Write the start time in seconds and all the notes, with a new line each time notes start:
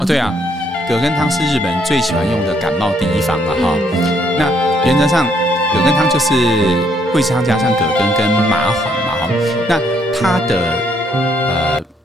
0.25 F2 G5
0.73 A4 F5
1.18 F2
1.65 A4 E5
2.09 E2 G4 A#4 D5
2.55 A#4
3.01 E2 A4 C5
3.47 G4 A#4
3.92 F2 A4 F5
4.38 C5 G5
4.83 F2 C5 A5
5.29 C5
5.72 F2 D5
6.17 C5
6.60 F2 A4
7.06 A#4 C5
7.49 A2 C5 G5
7.93 C5 F5
8.38 A2 D5
8.84 C5 E5
9.30 A#2 A#4 D5
9.76 G4 A#4
10.20 A#2 F4 F5
10.67 A#4
11.11 C3 G4 C5 F5
11.59 G4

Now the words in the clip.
哦、对啊，葛根汤是日本人最喜欢用的感冒第一方啊哈、嗯。那原则上。葛根汤就是桂枝汤加上葛根跟麻黄嘛，哈，那它的呃